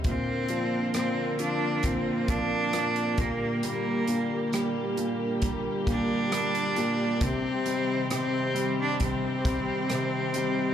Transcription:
<<
  \new Staff \with { instrumentName = "Steel-string acoustic guitar" } { \time 4/4 \key bes \mixolydian \tempo 4 = 67 bes,8 d'8 <c' d' bes'>4 c'4 d'8 bes,8 | bes,8 d'8 <bes d' g'>4 bes4 d'8 <bes d' g'>8 | c8 ees'8 <c' ees' g'>4 c'4 ees'8 <c' ees' g'>8 | }
  \new Staff \with { instrumentName = "Cello" } { \time 4/4 \key bes \mixolydian c'4 c'8 d'8 c'8 d'4 bes8 | bes4 r4. d'4. | c'4 c'8. d'16 c'2 | }
  \new Staff \with { instrumentName = "String section" } { \time 4/4 \key bes \mixolydian << { <bes f'>2.~ <bes f'>8 <g g'>8~ | <g g'>1~ | <g g'>1 | } \\ { <d c'>2.~ <d c'>8 d8~ | d1 | <ees c'>1 | } >> }
  \new Staff \with { instrumentName = "Grand piano" } { \clef bass \time 4/4 \key bes \mixolydian bes,8 f8 bes,8 f8 bes,8 f8 bes,8 bes,8 | g8 bes,8 g8 bes,8 g8 bes,8 g8 bes,8 | c8 g8 c8 g8 c8 g8 c8 g8 | }
  \new DrumStaff \with { instrumentName = "Drums" } \drummode { \time 4/4 <hh bd>8 hh8 <hh ss>8 hh8 <hh bd>8 <hh bd>8 <hh ss>16 hh16 <hh bd>8 | hh8 hh8 <hh ss>8 hh8 <hh bd>8 <hh bd>8 <hh ss>16 hh16 hh8 | <hh bd>8 hh8 <hh ss>8 hh8 <hh bd>8 <hh bd>8 <hh ss>8 hh8 | }
>>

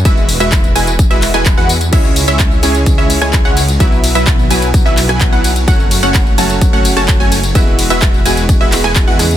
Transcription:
<<
  \new Staff \with { instrumentName = "Synth pluck" } { \time 4/4 \key e \major \tempo 4 = 128 e''8. e''8. gis''8 r16 e''8 gis''8 fis''8 r16 | e''8. e''8. gis''8 r16 e''8 gis''8 fis''8 r16 | e''8. e''8. gis''8 r16 e''8 gis''8 fis''8 r16 | fis''8. fis''8. a''8 r16 fis''8 a''8 gis''8 r16 |
e''8. e''8. gis''8 r16 e''8 gis''8 fis''8 r16 | }
  \new Staff \with { instrumentName = "Supersaw synth" } { \time 4/4 \key e \major <gis e' fis' b' e''>8. <gis e' fis' b' e''>8. <gis e' fis' b' gis''>8 r16 <gis e' fis' b' e''>8 <gis e' fis' b' gis''>8 <gis e' fis' b' fis''>8 r16 | <gis cis' e' cis'' e''>8. <gis cis' e' cis'' e''>8. <gis cis' e' cis'' gis''>8 r16 <gis cis' e' cis'' e''>8 <gis cis' e' cis'' gis''>8 <gis cis' e' cis'' fis''>8 r16 | <fis b e' b' e''>8. <fis b e' b' e''>8. <fis b e' b' gis''>8 r16 <fis b e' b' e''>8 <fis b e' b' gis''>8 <fis b e' b' fis''>8 r16 | <a cis' fis' cis'' fis''>8. <a cis' fis' cis'' fis''>8. <a cis' fis' cis'' a''>8 r16 <a cis' fis' cis'' fis''>8 <a cis' fis' cis'' a''>8 <a cis' fis' cis'' gis''>8 r16 |
<gis e' fis' b' e''>8. <gis e' fis' b' e''>8. <gis e' fis' b' gis''>8 r16 <gis e' fis' b' e''>8 <gis e' fis' b' gis''>8 <gis e' fis' b' fis''>8 r16 | }
  \new Staff \with { instrumentName = "Grand piano" } { \time 4/4 \key e \major r1 | <cis gis cis' e' gis'>4. <cis gis cis' e' gis'>8 r2 | <b, fis b e' fis'>4. <b, fis b e' fis'>4~ <b, fis b e' fis'>16 <b, fis b e' fis'>4~ <b, fis b e' fis'>16 | <fis a cis' fis'>4. <fis a cis' fis'>8 r2 |
<gis b e' fis'>4. <gis b e' fis'>4 <gis b e' gis'>16 r8. <cis gis b e' gis'>8 | }
  \new Staff \with { instrumentName = "Detuned saw bass" } { \clef bass \time 4/4 \key e \major e,,8. e,,8. e,,8. e,,8 e,,8 e,8. | cis,8. cis,8. cis,8. cis,8 cis,8 cis,8. | b,,8. b,,8. b,,8. b,,8 b,,8 b,,8. | fis,,8. fis,,8. fis,,8. fis,,8 fis,,8 fis,,8. |
e,,8. e,,8. e,,8. e,,8 e,,8 e,8. | }
  \new DrumStaff \with { instrumentName = "Drums" } \drummode { \time 4/4 <hh bd tamb>16 tamb16 <hho tamb>16 <hh tamb>16 <hc hh bd tamb>16 <hh tamb>16 <hho tamb>16 <hh tamb>16 <hh bd tamb>16 <hh tamb>16 <hc hho tamb>16 <hh ss tamb>16 <hc hh bd tamb>16 tamb16 <hho tamb>16 <hh tamb>16 | <cymc hh bd cymr tamb>16 tamb16 <hho cymr tamb>16 <hh tamb>16 <hc hh bd cymr tamb>16 tamb16 <hho cymr tamb>16 <hh tamb>16 <hh bd cymr tamb>16 tamb16 <hho cymr tamb>16 <hh ss tamb>16 <hc hh bd cymr tamb>16 tamb16 <hho cymr tamb>16 <hh tamb>16 | <hh bd cymr tamb>16 tamb16 <hho cymr tamb>16 <hh tamb>16 <hc hh bd cymr tamb>16 tamb16 <hho cymr tamb>16 <hh tamb>16 <hh bd cymr tamb>16 tamb16 <hc hho cymr tamb>16 <hh ss tamb>16 <hc hh bd cymr tamb>16 tamb16 <hho cymr tamb>16 <hh tamb>16 | <hh bd cymr tamb>16 tamb16 <hho cymr tamb>16 <hh tamb>16 <hc hh bd cymr tamb>16 tamb16 <hho cymr tamb>16 <hh tamb>16 <hh bd cymr tamb>16 tamb16 <hho cymr tamb>16 <hh ss tamb>16 <hc hh bd cymr tamb>16 tamb16 <hho cymr tamb>16 <hh tamb>16 |
<hh bd cymr tamb>16 tamb16 <hho cymr tamb>16 <hh tamb>16 <hc hh bd cymr tamb>16 tamb16 <hho cymr tamb>16 <hh tamb>16 <hh bd cymr tamb>16 tamb16 <hc hho cymr tamb>16 <hh ss>16 <hc hh bd cymr tamb>16 tamb16 <hho cymr ss tamb>16 <hh tamb>16 | }
>>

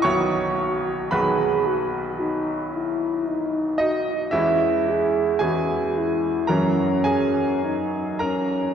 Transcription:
<<
  \new Staff \with { instrumentName = "French horn" } { \time 4/4 \key b \major \tempo 4 = 56 fis'4 gis'8 fis'8 dis'8 e'8 dis'8 fis'8 | e'8 gis'8 fis'8 e'8 cis'4 dis'8 cis'8 | }
  \new Staff \with { instrumentName = "Grand piano" } { \time 4/4 \key b \major <cis'' cis'''>4 <b' b''>2~ <b' b''>8 <dis' dis''>8 | <e' e''>4 <gis' gis''>4 <ais' ais''>8 <gis' gis''>4 <ais' ais''>8 | }
  \new Staff \with { instrumentName = "Grand piano" } { \clef bass \time 4/4 \key b \major <b,, dis fis b>4 <b,, dis fis b>2. | <e, e gis cis'>4 <e, e gis cis'>4 <fis, e fis cis'>2 | }
>>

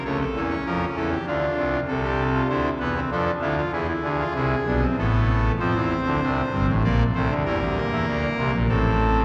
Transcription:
<<
  \new Staff \with { instrumentName = "Pipe organ" } { \time 3/4 \key a \phrygian \tempo 4 = 97 << { cis''16 a'8 cis''16 bes'8 a'16 g'16 f'4 | r4 c''8 b'8 a'8 f'8 | e'8 gis'4. a'4 | \key f \major c''2 d''8 c''8 |
bes'2 a'4 | } \\ { a8 cis'4. d'4 | a'16 g'8 f'16 e'8 b16 c'16 d'8 e'16 f'16 | gis'16 e'8 f'16 e'8 d'16 c'16 b4 | c'4 d'8 c'8 bes8 a8 |
g8 bes4. c'4 | } >> }
  \new Staff \with { instrumentName = "Pipe organ" } { \clef bass \time 3/4 \key a \phrygian <cis, cis>8 <e, e>8 <f, f>8 <e, e>8 <d, d>8 <c, c>8 | <c, c>4 <d, d>8 <e, e>8 <f, f>8 <d, d>8 | <e, e>8 <d, d>8 <c, c>8 <b,, b,>8 <a,, a,>4 | \key f \major <f, f>16 <e, e>8 <d, d>16 <c, c>8 <g,, g,>16 <a,, a,>16 <bes,, bes,>8 <c, c>16 <d, d>16 |
<e, e>16 <d, d>8 <e, e>16 <d, d>8 <c, c>16 <bes,, bes,>16 <a,, a,>4 | }
>>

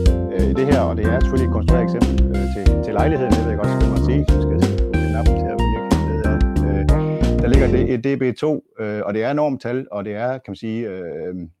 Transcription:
<<
  \new Staff \with { instrumentName = "Tine electric piano" } { \time 4/4 \key ees \lydian \tempo 4 = 92 << { a'2 r4. f''8 | d''8 g''4 ees''4 c''4 g''8 | f''8 bes''4 g''4 ees''4~ ees''16 r16 | r1 | } \\ { <g c' f' c''>8 r16 <g c' f' a'>8 r16 <g c' f' c''>8. r16 <g c' f' c''>4~ <g c' f' c''>16 r16 | <g c' f' bes'>8 r16 <g c' f' c''>8 r16 <g c' f' bes'>8. r16 <g c' f' bes'>4~ <g c' f' bes'>16 r16 | <g c' f' bes'>8 r16 <g c' f' bes'>8 r16 <g c' f' a'>8. r16 <g c' f' bes'>4 <g c' f' a'>8 | r1 | } >> }
  \new Staff \with { instrumentName = "Fretless electric bass" } { \clef bass \time 4/4 \key ees \lydian f,8 c,16 r16 f,16 e,16 e,16 r16 e,8 f8 c,4 | ees,16 r16 ees,16 r16 ees,8 c8 d,8 d,8 g,16 r16 ees,8~ | ees,8 bes,,16 r16 ees,16 d,16 d,16 r16 d,8 ees8 bes,,8 f,,8 | r1 | }
  \new DrumStaff \with { instrumentName = "Drums" } \drummode { \time 4/4 <hh bd>8 <hh sn>16 sn16 <hh sn>8 hh16 bd16 hh8 <hh bd>8 <hh sn>16 bd16 hho8 | <hh bd>8 hh8 <hh sn>8 hho16 <bd sn>16 hh8 <hh bd sn>8 <hh sn>16 bd16 hho8 | <hh bd>8 hh8 <hh sn>8 hh16 bd16 hh8 <hh bd>8 sn16 toml16 <cymc bd>8 | r4 r4 r4 r4 | }
>>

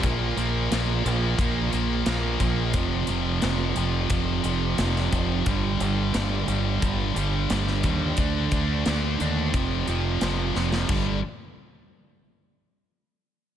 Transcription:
<<
  \new Staff \with { instrumentName = "Distorted electric guitar" } { \clef bass \time 4/4 \key g \minor \tempo 4 = 88 <bes, f bes>8 <bes, f bes>8 <bes, f bes>8 <bes, f bes>8 <bes, f bes>8 <bes, f bes>8 <bes, f bes>8 <bes, f bes>8 | <f, c f>8 <f, c f>8 <f, c f>8 <f, c f>8 <f, c f>8 <f, c f>8 <f, c f>8 <f, c f>8 | <g, d g>8 <g, d g>8 <g, d g>8 <g, d g>8 <g, d g>8 <g, d g>8 <g, d g>8 <g, d g>8 | <d a d'>8 <d a d'>8 <d a d'>8 <d a d'>8 <f, c f>8 <f, c f>8 <f, c f>8 <f, c f>8 |
<g, d g>8 r2. r8 | }
  \new Staff \with { instrumentName = "Distorted electric guitar" } { \clef bass \time 4/4 \key g \minor <bes, f bes>8 <bes, f bes>8 <bes, f bes>8 <bes, f bes>8 <bes, f bes>8 <bes, f bes>8 <bes, f bes>8 <bes, f bes>8 | <f, c f>8 <f, c f>8 <f, c f>8 <f, c f>8 <f, c f>8 <f, c f>8 <f, c f>8 <f, c f>8 | <g, d g>8 <g, d g>8 <g, d g>8 <g, d g>8 <g, d g>8 <g, d g>8 <g, d g>8 <g, d g>8 | <d a d'>8 <d a d'>8 <d a d'>8 <d a d'>8 <f, c f>8 <f, c f>8 <f, c f>8 <f, c f>8 |
<g, d g>8 r2. r8 | }
  \new Staff \with { instrumentName = "Fingered electric bass" } { \clef bass \time 4/4 \key g \minor bes,,8 bes,,8 bes,,8 bes,,8 bes,,8 bes,,8 bes,,8 bes,,8 | f,,8 f,,8 f,,8 f,,8 f,,8 f,,8 f,,8 f,,8 | g,,8 g,,8 g,,8 g,,8 g,,8 g,,8 g,,8 ees,8 | d,8 d,8 d,8 ees,8 f,,8 f,,8 f,,8 f,,8 |
g,,8 r2. r8 | }
  \new DrumStaff \with { instrumentName = "Drums" } \drummode { \time 4/4 <hh bd>8 hh8 <hh sn>8 hh8 <hh bd>8 hh8 <hh sn>8 <hh bd>8 | <hh bd>8 hh8 <hh sn>8 hh8 <hh bd>8 hh8 <hh sn>16 sn16 <hh bd>8 | <hh bd>8 hh8 <hh sn>8 hh8 <hh bd>8 hh8 <hh sn>16 sn16 <hh bd>8 | <hh bd>8 <hh bd>8 <hh sn>8 hh8 <hh bd>8 hh8 <hh sn>8 sn16 sn16 |
<cymc bd>4 r4 r4 r4 | }
>>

